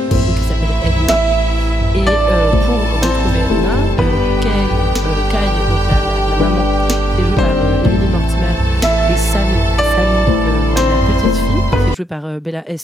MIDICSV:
0, 0, Header, 1, 7, 480
1, 0, Start_track
1, 0, Key_signature, 0, "minor"
1, 0, Tempo, 967742
1, 54, Time_signature, 4, 2, 24, 8
1, 5925, End_track
2, 0, Start_track
2, 0, Title_t, "Violin section"
2, 0, Program_c, 0, 48
2, 56, Note_on_c, 0, 64, 82
2, 59, Note_on_c, 0, 76, 89
2, 996, Note_off_c, 0, 64, 0
2, 997, Note_off_c, 0, 76, 0
2, 1008, Note_on_c, 0, 69, 75
2, 1013, Note_on_c, 0, 81, 91
2, 1952, Note_off_c, 0, 69, 0
2, 1954, Note_off_c, 0, 81, 0
2, 1978, Note_on_c, 0, 79, 92
2, 1979, Note_on_c, 0, 67, 85
2, 3876, Note_off_c, 0, 79, 0
2, 3877, Note_off_c, 0, 67, 0
2, 3899, Note_on_c, 0, 81, 87
2, 3900, Note_on_c, 0, 69, 79
2, 5317, Note_off_c, 0, 69, 0
2, 5317, Note_off_c, 0, 81, 0
2, 5329, Note_on_c, 0, 72, 69
2, 5329, Note_on_c, 0, 84, 81
2, 5802, Note_off_c, 0, 72, 0
2, 5802, Note_off_c, 0, 84, 0
2, 5814, Note_on_c, 0, 83, 99
2, 5816, Note_on_c, 0, 71, 88
2, 5925, Note_off_c, 0, 71, 0
2, 5925, Note_off_c, 0, 83, 0
2, 5925, End_track
3, 0, Start_track
3, 0, Title_t, "Grand piano"
3, 0, Program_c, 1, 0
3, 0, Note_on_c, 1, 60, 58
3, 0, Note_on_c, 1, 72, 71
3, 521, Note_off_c, 1, 60, 0
3, 521, Note_off_c, 1, 72, 0
3, 541, Note_on_c, 1, 76, 93
3, 543, Note_on_c, 1, 64, 69
3, 999, Note_off_c, 1, 64, 0
3, 1024, Note_on_c, 1, 74, 105
3, 1027, Note_on_c, 1, 62, 81
3, 1032, Note_off_c, 1, 76, 0
3, 1481, Note_off_c, 1, 62, 0
3, 1499, Note_on_c, 1, 72, 89
3, 1506, Note_on_c, 1, 60, 67
3, 1513, Note_off_c, 1, 74, 0
3, 1960, Note_off_c, 1, 60, 0
3, 1978, Note_on_c, 1, 71, 87
3, 1981, Note_on_c, 1, 59, 70
3, 1991, Note_off_c, 1, 72, 0
3, 3636, Note_off_c, 1, 71, 0
3, 3638, Note_off_c, 1, 59, 0
3, 3663, Note_on_c, 1, 72, 104
3, 3669, Note_on_c, 1, 60, 70
3, 4359, Note_off_c, 1, 72, 0
3, 4362, Note_off_c, 1, 60, 0
3, 4381, Note_on_c, 1, 76, 93
3, 4389, Note_on_c, 1, 64, 69
3, 4842, Note_off_c, 1, 64, 0
3, 4853, Note_on_c, 1, 74, 109
3, 4864, Note_on_c, 1, 62, 76
3, 4872, Note_off_c, 1, 76, 0
3, 5319, Note_off_c, 1, 62, 0
3, 5336, Note_on_c, 1, 72, 81
3, 5346, Note_on_c, 1, 60, 71
3, 5348, Note_off_c, 1, 74, 0
3, 5800, Note_off_c, 1, 60, 0
3, 5817, Note_on_c, 1, 71, 83
3, 5829, Note_on_c, 1, 59, 64
3, 5830, Note_off_c, 1, 72, 0
3, 5925, Note_off_c, 1, 59, 0
3, 5925, Note_off_c, 1, 71, 0
3, 5925, End_track
4, 0, Start_track
4, 0, Title_t, "Felt piano"
4, 0, Program_c, 2, 0
4, 0, Control_c, 2, 64, 127
4, 0, Note_on_c, 2, 31, 49
4, 0, Note_on_c, 2, 43, 47
4, 0, Note_on_c, 2, 57, 73
4, 0, Note_on_c, 2, 67, 64
4, 0, Note_on_c, 2, 69, 86
4, 0, Note_on_c, 2, 71, 67
4, 52, Note_off_c, 2, 57, 0
4, 52, Note_on_c, 2, 57, 69
4, 56, Note_on_c, 2, 64, 59
4, 57, Note_on_c, 2, 45, 58
4, 59, Note_on_c, 2, 72, 76
4, 61, Control_c, 2, 64, 0
4, 63, Note_off_c, 2, 67, 0
4, 64, Note_off_c, 2, 69, 0
4, 64, Note_off_c, 2, 71, 0
4, 65, Note_off_c, 2, 31, 0
4, 65, Note_off_c, 2, 43, 0
4, 156, Control_c, 2, 64, 127
4, 756, Note_off_c, 2, 45, 0
4, 965, Note_off_c, 2, 57, 0
4, 967, Note_off_c, 2, 64, 0
4, 969, Note_off_c, 2, 72, 0
4, 1249, Note_on_c, 2, 57, 67
4, 1252, Note_on_c, 2, 64, 56
4, 1255, Note_on_c, 2, 72, 68
4, 1707, Note_off_c, 2, 57, 0
4, 1709, Note_off_c, 2, 64, 0
4, 1710, Note_off_c, 2, 72, 0
4, 1732, Note_on_c, 2, 57, 75
4, 1737, Note_on_c, 2, 64, 67
4, 1739, Note_on_c, 2, 67, 82
4, 1961, Note_off_c, 2, 57, 0
4, 1964, Note_off_c, 2, 64, 0
4, 1964, Note_off_c, 2, 67, 0
4, 1975, Note_on_c, 2, 55, 66
4, 1977, Note_on_c, 2, 43, 59
4, 1977, Note_on_c, 2, 62, 63
4, 1980, Control_c, 2, 64, 0
4, 1981, Note_on_c, 2, 71, 79
4, 2078, Control_c, 2, 64, 127
4, 2676, Note_off_c, 2, 43, 0
4, 2886, Note_off_c, 2, 55, 0
4, 2887, Note_off_c, 2, 62, 0
4, 2889, Note_off_c, 2, 71, 0
4, 3169, Note_on_c, 2, 55, 76
4, 3172, Note_on_c, 2, 62, 72
4, 3175, Note_on_c, 2, 71, 76
4, 3627, Note_off_c, 2, 55, 0
4, 3629, Note_off_c, 2, 62, 0
4, 3630, Note_off_c, 2, 71, 0
4, 3652, Note_on_c, 2, 55, 78
4, 3658, Note_on_c, 2, 62, 68
4, 3661, Note_on_c, 2, 74, 80
4, 3881, Note_off_c, 2, 55, 0
4, 3884, Note_off_c, 2, 62, 0
4, 3886, Note_off_c, 2, 74, 0
4, 3890, Note_on_c, 2, 57, 66
4, 3894, Note_on_c, 2, 45, 55
4, 3895, Note_on_c, 2, 64, 64
4, 3897, Note_on_c, 2, 72, 75
4, 3901, Control_c, 2, 64, 0
4, 4001, Control_c, 2, 64, 127
4, 4594, Note_off_c, 2, 45, 0
4, 4804, Note_off_c, 2, 57, 0
4, 4806, Note_off_c, 2, 64, 0
4, 4807, Note_off_c, 2, 72, 0
4, 5092, Note_on_c, 2, 57, 66
4, 5095, Note_on_c, 2, 64, 55
4, 5098, Note_on_c, 2, 72, 72
4, 5549, Note_off_c, 2, 57, 0
4, 5551, Note_off_c, 2, 64, 0
4, 5552, Note_off_c, 2, 72, 0
4, 5572, Note_on_c, 2, 57, 79
4, 5576, Note_on_c, 2, 64, 68
4, 5579, Note_on_c, 2, 72, 91
4, 5801, Note_off_c, 2, 57, 0
4, 5803, Note_off_c, 2, 64, 0
4, 5805, Note_off_c, 2, 72, 0
4, 5810, Note_on_c, 2, 55, 68
4, 5811, Note_on_c, 2, 62, 65
4, 5812, Note_on_c, 2, 43, 64
4, 5815, Note_on_c, 2, 69, 62
4, 5821, Control_c, 2, 64, 0
4, 5847, Note_off_c, 2, 69, 0
4, 5848, Note_on_c, 2, 71, 73
4, 5921, Control_c, 2, 64, 127
4, 5925, Note_off_c, 2, 43, 0
4, 5925, Note_off_c, 2, 55, 0
4, 5925, Note_off_c, 2, 62, 0
4, 5925, Note_off_c, 2, 71, 0
4, 5925, End_track
5, 0, Start_track
5, 0, Title_t, "Woodwind section"
5, 0, Program_c, 3, 71
5, 44, Note_on_c, 3, 57, 59
5, 45, Note_on_c, 3, 52, 60
5, 46, Note_on_c, 3, 64, 72
5, 47, Note_on_c, 3, 48, 64
5, 1000, Note_off_c, 3, 57, 0
5, 1015, Note_on_c, 3, 55, 62
5, 1950, Note_off_c, 3, 52, 0
5, 1951, Note_off_c, 3, 48, 0
5, 1951, Note_off_c, 3, 64, 0
5, 1965, Note_off_c, 3, 55, 0
5, 1974, Note_on_c, 3, 62, 61
5, 1977, Note_on_c, 3, 67, 77
5, 1978, Note_on_c, 3, 50, 72
5, 1978, Note_on_c, 3, 55, 60
5, 3809, Note_off_c, 3, 50, 0
5, 3809, Note_off_c, 3, 55, 0
5, 3809, Note_off_c, 3, 62, 0
5, 3809, Note_off_c, 3, 67, 0
5, 3894, Note_on_c, 3, 64, 76
5, 3895, Note_on_c, 3, 48, 70
5, 3896, Note_on_c, 3, 52, 62
5, 3898, Note_on_c, 3, 57, 66
5, 4846, Note_off_c, 3, 57, 0
5, 4855, Note_on_c, 3, 55, 72
5, 5795, Note_off_c, 3, 48, 0
5, 5795, Note_off_c, 3, 64, 0
5, 5796, Note_off_c, 3, 52, 0
5, 5819, Note_on_c, 3, 50, 62
5, 5819, Note_on_c, 3, 59, 60
5, 5821, Note_on_c, 3, 67, 78
5, 5925, Note_off_c, 3, 50, 0
5, 5925, Note_off_c, 3, 55, 0
5, 5925, Note_off_c, 3, 59, 0
5, 5925, Note_off_c, 3, 67, 0
5, 5925, End_track
6, 0, Start_track
6, 0, Title_t, "Sub bass"
6, 0, Program_c, 4, 38
6, 56, Note_on_c, 4, 33, 105
6, 395, Note_off_c, 4, 33, 0
6, 414, Note_on_c, 4, 35, 85
6, 526, Note_off_c, 4, 35, 0
6, 539, Note_on_c, 4, 33, 97
6, 1717, Note_off_c, 4, 33, 0
6, 1734, Note_on_c, 4, 29, 96
6, 1957, Note_off_c, 4, 29, 0
6, 1974, Note_on_c, 4, 31, 109
6, 2314, Note_off_c, 4, 31, 0
6, 2333, Note_on_c, 4, 33, 88
6, 2445, Note_off_c, 4, 33, 0
6, 2451, Note_on_c, 4, 31, 98
6, 3633, Note_off_c, 4, 31, 0
6, 3653, Note_on_c, 4, 31, 94
6, 3877, Note_off_c, 4, 31, 0
6, 3893, Note_on_c, 4, 33, 106
6, 4234, Note_off_c, 4, 33, 0
6, 4253, Note_on_c, 4, 35, 83
6, 4365, Note_off_c, 4, 35, 0
6, 4373, Note_on_c, 4, 33, 93
6, 5554, Note_off_c, 4, 33, 0
6, 5573, Note_on_c, 4, 29, 102
6, 5797, Note_off_c, 4, 29, 0
6, 5813, Note_on_c, 4, 31, 102
6, 5925, Note_off_c, 4, 31, 0
6, 5925, End_track
7, 0, Start_track
7, 0, Title_t, "Drums"
7, 55, Note_on_c, 9, 36, 89
7, 55, Note_on_c, 9, 43, 98
7, 55, Note_on_c, 9, 49, 83
7, 104, Note_off_c, 9, 36, 0
7, 105, Note_off_c, 9, 43, 0
7, 105, Note_off_c, 9, 49, 0
7, 415, Note_on_c, 9, 43, 56
7, 464, Note_off_c, 9, 43, 0
7, 538, Note_on_c, 9, 38, 109
7, 588, Note_off_c, 9, 38, 0
7, 896, Note_on_c, 9, 43, 58
7, 945, Note_off_c, 9, 43, 0
7, 1255, Note_on_c, 9, 36, 90
7, 1305, Note_off_c, 9, 36, 0
7, 1502, Note_on_c, 9, 38, 111
7, 1552, Note_off_c, 9, 38, 0
7, 1617, Note_on_c, 9, 43, 62
7, 1667, Note_off_c, 9, 43, 0
7, 1856, Note_on_c, 9, 43, 67
7, 1906, Note_off_c, 9, 43, 0
7, 1974, Note_on_c, 9, 43, 91
7, 1975, Note_on_c, 9, 36, 96
7, 2024, Note_off_c, 9, 43, 0
7, 2025, Note_off_c, 9, 36, 0
7, 2334, Note_on_c, 9, 43, 57
7, 2384, Note_off_c, 9, 43, 0
7, 2457, Note_on_c, 9, 38, 94
7, 2507, Note_off_c, 9, 38, 0
7, 2814, Note_on_c, 9, 43, 63
7, 2864, Note_off_c, 9, 43, 0
7, 2934, Note_on_c, 9, 36, 92
7, 2983, Note_off_c, 9, 36, 0
7, 3421, Note_on_c, 9, 38, 109
7, 3470, Note_off_c, 9, 38, 0
7, 3535, Note_on_c, 9, 43, 64
7, 3584, Note_off_c, 9, 43, 0
7, 3654, Note_on_c, 9, 36, 99
7, 3704, Note_off_c, 9, 36, 0
7, 3776, Note_on_c, 9, 43, 72
7, 3826, Note_off_c, 9, 43, 0
7, 3893, Note_on_c, 9, 43, 98
7, 3894, Note_on_c, 9, 36, 96
7, 3942, Note_off_c, 9, 43, 0
7, 3944, Note_off_c, 9, 36, 0
7, 4254, Note_on_c, 9, 43, 55
7, 4303, Note_off_c, 9, 43, 0
7, 4377, Note_on_c, 9, 38, 100
7, 4426, Note_off_c, 9, 38, 0
7, 4731, Note_on_c, 9, 43, 66
7, 4781, Note_off_c, 9, 43, 0
7, 5095, Note_on_c, 9, 36, 84
7, 5144, Note_off_c, 9, 36, 0
7, 5342, Note_on_c, 9, 38, 102
7, 5391, Note_off_c, 9, 38, 0
7, 5456, Note_on_c, 9, 43, 66
7, 5506, Note_off_c, 9, 43, 0
7, 5696, Note_on_c, 9, 43, 71
7, 5746, Note_off_c, 9, 43, 0
7, 5815, Note_on_c, 9, 36, 83
7, 5817, Note_on_c, 9, 43, 102
7, 5865, Note_off_c, 9, 36, 0
7, 5867, Note_off_c, 9, 43, 0
7, 5925, End_track
0, 0, End_of_file